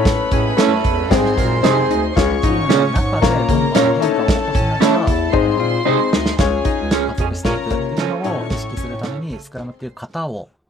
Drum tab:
HH |x-x-x-x-x-x-x-x-|x-x-x-x-x-x-x-x-|x-x-x-x---------|x-x-x-x-x-x-x-x-|
SD |o---o---oo--o---|o---o---o---o---|o---o---------oo|o---o---o---o---|
BD |o-o---o-o-o-----|o-o---o-o-o-----|o-o---o-o-------|o-o---o-o-o-----|

HH |x-x-x-x-x-x-x-x-|
SD |o---o---oo--o---|
BD |o-o---o-o-o-----|